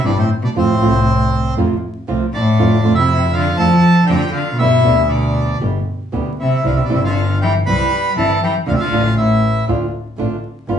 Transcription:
0.04 double bass G1, cello G2, nylon-string guitar C3 E3 G3 D4 E4, bandoneon D4 D5
0.17 cello A2, bandoneon C4 C5
0.43 cello B2, bandoneon D4 D5
0.56 double bass F2, cello A2, nylon-string guitar C3 F3 A3 C4 F4, bandoneon C4 C5
0.81 double bass C2, nylon-string guitar C3 F3 A3 C4 F4
1.57 double bass F2, nylon-string guitar C3 F3 A3 C4 F4
2.08 double bass C2, nylon-string guitar C3 F3 A3 C4 F4
2.33 cello A2, bandoneon D4 D5
2.59 double bass F2, nylon-string guitar D3 A3 C4 F4
2.84 double bass F2, nylon-string guitar D3 A3 C4 F4
2.95 cello C3, bandoneon E4 E5
3.32 cello D3, bandoneon F4 F5
3.56 double bass F2, nylon-string guitar D3 A3 C4 F4, cello F3, bandoneon A4 A5
4.06 double bass F2, cello D3, nylon-string guitar D3 A3 C4, bandoneon G4 G5
4.10 nylon-string guitar F4
4.30 cello D3, bandoneon F5
4.35 bandoneon F4
4.55 cello B2, nylon-string guitar B2, bandoneon E5
4.59 double bass G1, nylon-string guitar D3 G3 B3 G4, bandoneon E4
4.84 double bass D2, nylon-string guitar B2 D3 G3 B3 G4
5.07 cello B2, bandoneon D5
5.11 bandoneon D4
5.61 double bass G1, nylon-string guitar B2 D3 G3 B3 G4
6.12 double bass D2, nylon-string guitar B2 D3 G3 B3 G4
6.39 cello C3, bandoneon E4 E5
6.64 double bass C2, nylon-string guitar C3 E3 G3 C4 E4, cello D3, bandoneon F5
6.75 cello C3, bandoneon E5
6.84 cello B2, bandoneon D5
6.89 double bass G1, nylon-string guitar C3 E3 G3 C4 E4, cello C3
6.95 bandoneon E5
7.04 cello D3, bandoneon F4 F5
7.42 cello E3, bandoneon G4 G5
7.66 double bass C2, nylon-string guitar C3 E3 G3 C4 E4, cello G3, bandoneon B4 B5
8.16 double bass G1, nylon-string guitar C3 E3 G3 C4 E4, cello E3, bandoneon A4 A5
8.43 cello E3, bandoneon G4 G5
8.66 double bass D2, cello D3, nylon-string guitar D3 A3 D4 F4, bandoneon F4 F5
8.73 cello C3, bandoneon E5
8.80 cello D3, bandoneon F4 F5
8.91 double bass A1, nylon-string guitar D3 A3 D4 F4
9.17 cello A2, bandoneon E4 E5
9.67 double bass D2, nylon-string guitar D3 A3 D4 F4
10.17 double bass A1, nylon-string guitar D3 A3 D4 F4
10.68 double bass G1, nylon-string guitar G3 B3 F4

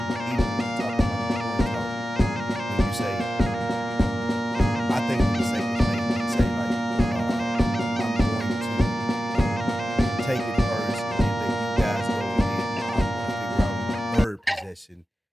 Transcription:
Already playing: bagpipes A#2 A#3
0.00 bagpipes A#4
0.10 snare
0.16 bagpipes D5
0.20 bagpipes C5
0.32 bagpipes D#5 F5
0.38 bagpipes D5, concert bass drum, snare
0.59 bagpipes F5, snare
0.79 bagpipes D#5, snare
0.89 bagpipes D#5 F5
0.99 bagpipes D5, concert bass drum, snare
1.19 snare
1.30 snare
1.36 bagpipes F5
1.40 bagpipes D5
1.59 bagpipes A#4, concert bass drum, snare
1.66 bagpipes C5
1.74 bagpipes A#4
1.79 snare
2.16 bagpipes C5, concert bass drum, snare
2.20 bagpipes G#4
2.36 bagpipes A#4 C5
2.49 snare
2.56 bagpipes C5 D5
2.70 snare
2.79 bagpipes D5, concert bass drum, snare
2.99 snare
3.20 bagpipes C5, snare
3.40 bagpipes A#4, concert bass drum, snare
3.46 bagpipes G#4
3.54 bagpipes A#4
3.60 snare
3.70 snare
3.90 snare
4.00 concert bass drum, snare
4.20 snare
4.29 snare
4.55 bagpipes C5
4.59 bagpipes G#4, concert bass drum, snare
4.75 bagpipes C5
4.80 bagpipes A#4
4.89 snare
4.99 bagpipes C5
5.10 snare
5.14 bagpipes D#5
5.20 bagpipes D5, concert bass drum, snare
5.35 bagpipes F5 G5
5.40 snare
5.55 bagpipes G5
5.59 bagpipes D#5, snare
5.75 bagpipes F5
5.79 bagpipes D5, concert bass drum, snare
5.94 bagpipes F5
5.99 bagpipes D5, snare
6.10 snare
6.16 bagpipes D5 F5
6.29 bagpipes C5, snare
6.39 bagpipes A#4, concert bass drum, snare
6.59 snare
6.70 snare
6.99 bagpipes G#4, concert bass drum, snare
7.11 bagpipes D5
7.15 bagpipes C5
7.20 bagpipes A#4
7.29 snare
7.39 bagpipes C5
7.55 bagpipes D5 F5
7.60 concert bass drum, snare
7.75 bagpipes G5
7.79 bagpipes F5, snare
7.96 bagpipes G5, snare
8.00 bagpipes D#5
8.16 bagpipes F5, concert bass drum, snare
8.20 bagpipes D5
8.40 bagpipes A#4, snare
8.50 snare
8.61 bagpipes C5
8.70 snare
8.80 bagpipes D5, concert bass drum, snare
8.99 snare
9.09 snare
9.35 bagpipes F5, concert bass drum, snare
9.40 bagpipes G#4
9.57 bagpipes A#4 C5
9.68 snare
9.79 bagpipes C5
9.88 snare
9.99 bagpipes D5, concert bass drum, snare
10.19 bagpipes F5, snare
10.36 bagpipes D#5 G5, snare
10.54 bagpipes F5, concert bass drum, snare
10.59 bagpipes D5
10.79 snare
10.89 snare
10.94 bagpipes F5
10.99 bagpipes D5
11.09 bagpipes C5, snare
11.19 bagpipes A#4, concert bass drum, snare
11.38 snare
11.49 snare
11.77 bagpipes C5, concert bass drum, snare
11.81 bagpipes G#4
11.96 bagpipes C5
12.00 bagpipes A#4
12.09 snare
12.21 bagpipes C5
12.29 snare
12.39 bagpipes D5, concert bass drum, snare
12.58 snare
12.78 bagpipes C5, snare
12.89 bagpipes C5 D5
12.98 bagpipes A#4, concert bass drum, snare
13.19 snare
13.28 snare
13.49 snare
13.59 concert bass drum, snare
13.79 snare
13.89 snare
13.95 bagpipes D5 D#5
14.15 bagpipes G5, concert bass drum, snare
14.19 bagpipes F5

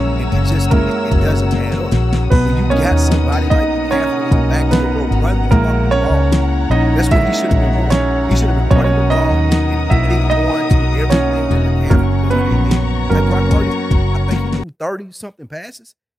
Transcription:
Already playing: fingered electric bass A#1, nylon-string guitar F#2 A#3 C#4, grand piano G#3 A#3 C#4 E4 A#4 C#5, string section C#5 F#5 A#5 E6
0.32 fingered electric bass F#1, nylon-string guitar A#3, closed hi-hat
0.52 closed hi-hat
0.71 grand piano G#3 A#3 E4 A#4, nylon-string guitar C#4, kick, closed hi-hat
0.91 closed hi-hat
1.11 fingered electric bass F#1, nylon-string guitar F#4, kick, closed hi-hat
1.51 nylon-string guitar A#3, snare, closed hi-hat
1.72 snare
1.91 fingered electric bass A#1, nylon-string guitar F#4, snare, closed hi-hat
2.13 snare
2.30 fingered electric bass B1, nylon-string guitar B2, grand piano B3 B4, string section D#5 A#5 D#6, kick, crash
2.70 nylon-string guitar A#3, grand piano C#4 D#4 A#4 C#5, closed hi-hat
2.91 fingered electric bass D#2
3.11 nylon-string guitar C#4, snare, closed hi-hat
3.32 nylon-string guitar D#4
3.50 fingered electric bass B1, nylon-string guitar A#3, grand piano D#4 D#5, kick, closed hi-hat
3.91 grand piano C#4 C#5, nylon-string guitar D#4, closed hi-hat
4.31 fingered electric bass B1, grand piano A#3 C#4 D#4, nylon-string guitar F#4, kick, closed hi-hat
4.53 snare
4.71 nylon-string guitar A#3, grand piano B3 B4, snare, closed hi-hat
5.11 fingered electric bass G#1, nylon-string guitar F#4, closed hi-hat
5.50 fingered electric bass A#1, grand piano G#3 A#3 E4 A#4, nylon-string guitar A#3, string section C#5, kick, closed hi-hat
5.91 nylon-string guitar C#4, grand piano C#4 C#5, closed hi-hat
6.10 fingered electric bass C#2
6.31 nylon-string guitar E4, snare, closed hi-hat
6.70 fingered electric bass A#1, nylon-string guitar C#4, grand piano D#4 D#5, closed hi-hat
7.11 grand piano G#3 A#3 E4 E5, nylon-string guitar E4, kick, closed hi-hat
7.51 fingered electric bass A#1, nylon-string guitar F#4, kick, closed hi-hat
7.72 snare
7.90 nylon-string guitar C#4, grand piano C#4 C#5, snare, closed hi-hat
8.31 fingered electric bass A#1, nylon-string guitar F#4, closed hi-hat
8.71 fingered electric bass B1, nylon-string guitar B2, grand piano F#3 A#3 C#4 C#5, string section A#4 D#6, kick, closed hi-hat
8.75 grand piano D#5
8.84 grand piano C#4 C#5
9.10 nylon-string guitar A#3, grand piano D#4 D#5, closed hi-hat
9.31 fingered electric bass D#2
9.51 nylon-string guitar D#4, snare, closed hi-hat
9.90 fingered electric bass B1, nylon-string guitar A#3, grand piano E4 E5, kick, closed hi-hat
10.30 nylon-string guitar D#4, grand piano D#4 D#5, closed hi-hat
10.70 fingered electric bass B1, nylon-string guitar F#4, kick, closed hi-hat
10.92 snare
11.10 nylon-string guitar A#3, grand piano C#4 C#5, snare, closed hi-hat
11.50 fingered electric bass E1, nylon-string guitar F#4, closed hi-hat
11.90 fingered electric bass F#1, nylon-string guitar F#2, grand piano F#3 A#3 C#4 A#4, string section C#5 A#5 C#6, kick, closed hi-hat
12.30 nylon-string guitar A#3, grand piano B3 B4, closed hi-hat
12.51 fingered electric bass A#1
12.71 nylon-string guitar C#4, snare, closed hi-hat
13.10 fingered electric bass F#1, grand piano F#3 A#3 C#4 A#4, nylon-string guitar A#3, closed hi-hat
13.31 closed hi-hat
13.50 nylon-string guitar C#4, kick, closed hi-hat
13.71 closed hi-hat
13.90 fingered electric bass F#1, nylon-string guitar F#4, kick, closed hi-hat
14.31 nylon-string guitar A#3, snare, closed hi-hat
14.52 snare

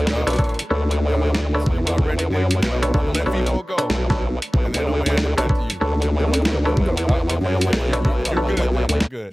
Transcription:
Already playing: wobble bass D2
0.07 snare
0.27 wobble bass B1, clav D4 A4 B4 C#5, closed hi-hat
0.30 closed hi-hat
0.33 closed hi-hat
0.36 clav D4 A4 B4 C#5, kick, closed hi-hat
0.39 closed hi-hat
0.44 closed hi-hat
0.49 closed hi-hat
0.54 closed hi-hat
0.59 closed hi-hat
0.70 wobble bass D2, clav D4 A4 B4 C#5
0.91 closed hi-hat
1.35 snare
1.54 clav D4 A4 B4 C#5
1.66 wobble bass E2, kick
1.87 closed hi-hat
1.98 kick
2.19 closed hi-hat
2.30 wobble bass F#2
2.51 closed hi-hat
2.62 wobble bass B1, snare
2.82 clav D4 A4 B4 C#5, closed hi-hat
2.94 wobble bass D2, clav D4 A4 B4 C#5, kick
3.15 closed hi-hat
3.26 wobble bass B1, clav D4 A4 B4 C#5
3.46 closed hi-hat
3.78 clav D4 A4 B4 C#5, closed hi-hat
3.90 wobble bass B1, snare
4.10 clav D4 A4 B4 C#5, kick, snare
4.42 closed hi-hat
4.54 wobble bass B1, kick
4.73 wobble bass D2, closed hi-hat
5.06 wobble bass D2, closed hi-hat
5.18 snare
5.38 wobble bass B1, clav D4 A4 B4 C#5, closed hi-hat
5.49 clav D4 A4 B4 C#5, kick
5.70 closed hi-hat
5.81 wobble bass D2, clav D4 A4 B4 C#5
6.02 closed hi-hat
6.34 closed hi-hat
6.45 snare
6.65 clav D4 A4 B4 C#5
6.77 wobble bass E2, kick
6.97 closed hi-hat
7.09 kick
7.29 closed hi-hat
7.41 wobble bass F#2
7.61 closed hi-hat
7.73 wobble bass B1, snare
7.93 clav D4 A4 B4 C#5, closed hi-hat
8.05 wobble bass B1, clav D4 A4 B4 C#5, kick
8.25 closed hi-hat
8.37 clav D4 A4 B4 C#5
8.57 wobble bass B1, closed hi-hat
8.89 wobble bass D2, closed hi-hat
9.00 wobble bass D2, snare

